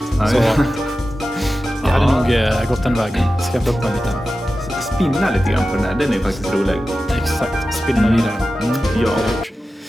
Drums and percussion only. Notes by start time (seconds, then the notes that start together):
0.01 closed hi-hat
0.11 kick, closed hi-hat
0.33 cross-stick, closed hi-hat
0.45 closed hi-hat
0.55 kick, closed hi-hat
0.76 cross-stick, closed hi-hat
0.88 closed hi-hat
0.99 kick, closed hi-hat
1.20 cross-stick, closed hi-hat
1.31 closed hi-hat
1.42 kick, closed hi-hat
1.64 cross-stick, closed hi-hat
1.75 closed hi-hat
1.86 kick, closed hi-hat
2.07 cross-stick, closed hi-hat
2.19 closed hi-hat
2.29 kick, closed hi-hat
2.51 cross-stick, closed hi-hat
2.63 closed hi-hat
2.73 kick, closed hi-hat
2.95 cross-stick, closed hi-hat
3.07 closed hi-hat
3.17 kick, closed hi-hat
3.39 cross-stick, closed hi-hat
3.50 closed hi-hat
3.60 kick, closed hi-hat
3.82 cross-stick, closed hi-hat
3.94 closed hi-hat
4.04 kick, closed hi-hat
4.26 cross-stick, closed hi-hat
4.38 closed hi-hat
4.48 kick, closed hi-hat
4.70 cross-stick, closed hi-hat
4.81 closed hi-hat
4.91 kick, closed hi-hat
5.13 cross-stick, closed hi-hat
5.25 closed hi-hat
5.35 kick, closed hi-hat
5.56 cross-stick, closed hi-hat
5.68 closed hi-hat
5.78 kick, closed hi-hat
6.00 cross-stick, closed hi-hat
6.12 closed hi-hat
6.22 kick, closed hi-hat
6.44 cross-stick, closed hi-hat
6.55 closed hi-hat
6.65 kick, closed hi-hat
6.87 cross-stick, closed hi-hat
6.99 closed hi-hat
7.09 kick, closed hi-hat
7.30 cross-stick, closed hi-hat
7.42 closed hi-hat
7.52 kick, closed hi-hat
7.74 cross-stick, closed hi-hat
7.86 closed hi-hat
7.95 kick, closed hi-hat
8.18 cross-stick, closed hi-hat
8.29 closed hi-hat
8.39 kick, closed hi-hat
8.61 cross-stick, closed hi-hat
8.73 closed hi-hat
8.83 kick, snare
9.05 snare
9.16 snare
9.26 kick, snare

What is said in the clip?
Ja, Så ja. jag hade nog eh, gått den vägen. Skrämt upp mig lite. Spinna lite grann på den där, den är faktiskt rolig. Exakt, spinna Mm. vidare. Mm, Ja. Det jag gjort.